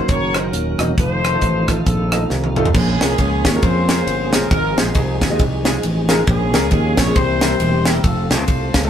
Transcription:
Already playing: D#3 F#3 A#3 C#4 F#4
0.08 F#1 A#4 C#5, kick, closed hi-hat
0.34 A#3 C#4 D#4 F#4 A#4 C5, cross-stick, closed hi-hat
0.53 D#1, closed hi-hat
0.78 E1 A#3 D#4 F#4 D#5, cross-stick, closed hi-hat
0.98 F1 F3 A3 C4 D#4 F4 A4 C5, kick, closed hi-hat
1.23 F4 C5, cross-stick, closed hi-hat
1.32 A3 D#4 F4 C5
1.41 A1, kick, closed hi-hat
1.68 A3 D#4 F4 A4 C5, kick, cross-stick, closed hi-hat
1.86 A#1 C4 D#4 A4, kick, closed hi-hat
2.12 A3 D#4 F4 D#5, cross-stick, closed hi-hat
2.30 C2, snare
2.44 high tom
2.56 A3 D#4 F4 A4, mid tom
2.65 floor tom
2.73 A#1 A#2 F3 G#3 A#3 C#4 F4 G#4, kick, crash
3.00 C2 G#3 C#4 F4 A#4, snare, ride
3.18 C#2, kick, ride
3.44 D#2 F4 C#5, kick, snare, ride
3.54 G#3 C#4 F4 A#4
3.62 F2 F4 G#4 C5, kick, ride
3.89 G#3 C#4 F4 A#4, snare, ride
4.07 G1, ride
4.33 G#3 C#4 F4 A#4 C5, snare, ride
4.51 G#1 G#2 F3 C4 D#4 F4 A#4, kick, ride
4.76 A#1 G#3 C4 D#4 F4 G#4 C5, snare, ride
4.95 C2, kick, ride
5.21 D#2 F4 C5, kick, snare, ride
5.30 G#3 D#4 F4 D#5
5.39 C2, kick, ride
5.64 G#3 D#4 F4 G#4, snare, ride
5.83 A1, ride
6.09 G#3 D#4 F4 A#4, snare, ride
6.27 A#1 A#2 F3 A#3 C#4 F4 G#4, kick, ride
6.53 C#2 G#3 C#4 F4 A#4, snare, ride
6.71 D#2, kick, ride
6.96 A#1 F4 C#5, kick, snare, ride
7.07 G#3 C#4 F4 G#4
7.14 C2 C3 E3 G3 C4 E4 G4 C5, kick, ride
7.41 G3 C4 E4 A#4, snare, ride
7.60 E1, ride
7.84 G3 C4 E4 G4 A#4, snare, ride
8.02 F1 A3 C4 F4 A4, kick, ride
8.29 C#2 A3 C4 F4 A4 C5, snare, ride
8.48 C2, kick, ride
8.74 C#2 F4 C5, kick, snare, ride
8.84 A3 C4 F4 A4

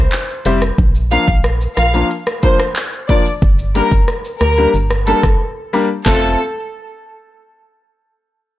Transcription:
0.12 clap, shaker
0.29 shaker
0.45 F1 G3 C4 E4 G4 C5, closed hi-hat, shaker
0.62 cross-stick, shaker
0.78 A#1, kick, shaker
0.95 shaker
1.11 F3 A#3 D4 F4 A#4 F5, closed hi-hat, shaker
1.28 A#1, kick, shaker
1.44 cross-stick, shaker
1.61 shaker
1.77 A#1 F4 A#4 F5, cross-stick, closed hi-hat, shaker
1.94 F3 A#3 D4 F4 A#4, shaker
2.10 shaker
2.27 cross-stick, shaker
2.43 F3 A#3 D4 F4 A#4 C5, kick, closed hi-hat, shaker
2.60 cross-stick, shaker
2.76 clap, shaker
2.93 shaker
3.09 F3 A#3 D4 F4 A#4 D5, kick, closed hi-hat, shaker
3.26 shaker
3.42 G1, kick, shaker
3.59 shaker
3.75 G3 A#3 D4 G4 A#4, closed hi-hat, shaker
3.92 G1, kick, shaker
4.08 cross-stick, shaker
4.25 shaker
4.41 D2 G4 A#4, cross-stick, closed hi-hat, shaker
4.57 G3 A#3 D4 G4 A#4, shaker
4.74 G1, shaker
4.90 cross-stick, shaker
5.07 G3 A#3 D4 G4 A4 A#4, closed hi-hat, shaker
5.23 G1, kick, cross-stick, shaker
5.73 G3 A#3 D4 G4 A#4
6.06 F1 A3 C4 F4 A4, kick, snare, clap

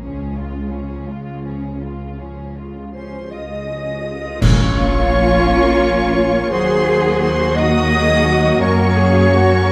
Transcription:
0.01 C#2 C#3 F3 C#4 G#4
0.37 G#3 F4
0.71 F3 C#4 G#4
1.07 C#2 C#3 G#3 F4
1.43 F3 C#4 G#4
1.81 G#3 F4
2.17 C#2 C#3 F3 C#4 G#4
2.56 G#3 F4
2.94 F3 C#4 G#4 C5 C6
3.31 C#2 C#3 G#3 F4 D#5 D#6
3.68 F3 C#4 G#4
4.06 G#3 F4
4.41 A#1 A#2 A#3 C#4 F4 C#5 C#6, concert bass drum, crash
6.52 D#2 F#3 A#3 F#4 G#4 C5 C6
7.21 C5 C6
7.55 F#4 D#5 D#6
7.91 G#4
8.26 F#4
8.60 F#2 A#3 C#4 A#4 C#5 C#6
8.96 G#4
9.30 F#4
9.64 A#4

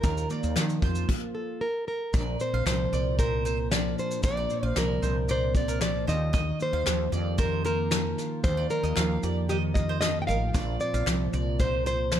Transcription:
Already playing: F3 A#3 F4 G4 A#4
0.03 D#2 D#3 A#4, kick, shaker
0.17 shaker
0.30 A#3 D5, shaker
0.43 D#2, shaker
0.56 D#3 F3, snare, clap, shaker
0.69 shaker
0.82 F2 F4 C5, kick
0.95 shaker
1.09 kick, crash
1.35 A4
1.61 A#4
1.88 A#4
2.14 A#1 A#2 D5, kick, shaker
2.40 C4 C5, shaker
2.53 A#1 F5
2.66 C2 F3 C5, snare, clap, shaker
2.92 C2 A#4 D5, shaker
3.19 A#2 A#4 C5, kick, shaker
3.45 C4 C5, shaker
3.71 F3 D5, snare, clap, shaker
3.96 D4 C5, shaker
4.11 shaker
4.22 A#1 A#2 D5, kick, shaker
4.37 D5
4.49 C4, shaker
4.63 A#1 F5
4.68 C5
4.75 C2 F3 A#4 D5, snare, clap, shaker
5.02 C2 A#4 C5, shaker
5.27 A#2 C5 D5, shaker
5.54 C4 D5, kick, shaker
5.68 A#4, shaker
5.80 F3 D5, snare, clap, shaker
6.07 D#2 D#3 C5 D#5, snare, shaker
6.33 D#3 D#5, kick, shaker
6.59 A#3 C5, shaker
6.73 D#2 F5
6.86 D#2 F3, snare, clap, shaker
7.12 F2 G4 D5, shaker
7.38 D#3 A#4 C5, kick, shaker
7.65 A#3 A#4 C5, shaker
7.91 F3, snare, clap, shaker
8.18 F4, snare, shaker
8.44 D#2 D#3 C5, kick, shaker
8.57 D5
8.70 A#3 A#4, shaker
8.83 D#2 D#5, shaker
8.96 D#2 F3 F5, snare, clap, shaker
9.23 F2 G4 D5, shaker
9.49 D#3 G4 D#5, shaker
9.74 A#3 D#5, kick, shaker
9.89 C5
10.01 F3 D#5, snare, clap, shaker
10.22 G5
10.27 A1 F4 A#4 F5, shaker
10.53 A#1 A#2 D5, kick, shaker
10.80 C4 D5, shaker
10.94 A#1 F5, shaker
11.07 C2 F3, snare, clap, shaker
11.33 C2 A#4 D5, shaker
11.59 A#2 C5, kick, shaker
11.86 C4 C5, shaker
12.12 F3, snare, clap, shaker

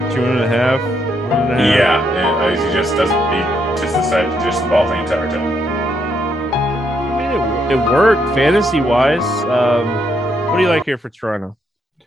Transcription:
Already playing: G#1 G#2 B3 C#4 D#4 G#4 A#4 D#5 F#5
0.18 G#4
0.40 A#3 C#4 A#4
0.63 B4
0.85 B3 D#4 A#4
1.08 G#4
1.28 D#2 A#3 G#4 A#4 D#5 F5
1.32 A#3
1.55 D#4
1.78 F4
2.03 F#4
2.24 F4 A#4 A#5
2.46 D#4
2.67 A#3
2.90 D#4
3.10 G#3 F4 G#5
3.32 F#4
3.53 A#3 F4
3.75 D#4
3.94 D#2 A#3 F#4 F#5
4.16 D#4
4.37 F3 F4
4.57 F#4
4.79 D#4 F4 A#4
5.00 D#4
5.23 A#3
5.44 D#4
5.67 G#3 F4
5.89 F#4
6.10 A#3 F4
6.31 D#4
6.51 C#2 G#3 C#4 F4 G#4 F5 G#5
6.74 B3
6.98 C#4 F4
7.19 F4
7.43 C#4 C#5
7.66 B3
7.87 G#3 B3 D#6
8.10 B3
8.31 A#3 C#4
8.54 F4
8.77 B3 C#4
8.98 B3
9.17 G#1 G#2 A#3 D#4 F4 D#5 C#6
9.42 G#4
9.63 D#4 A#4
9.86 B4
10.05 A#4 D#5
10.29 G#4
10.48 A#3 D#4 B5
10.72 G#4

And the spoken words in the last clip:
Two and a half. One and a half. Yeah, uh, he just does. He just decided to dish the ball the entire time. I mean, it it worked fantasy wise. Um, what do you like here for Toronto?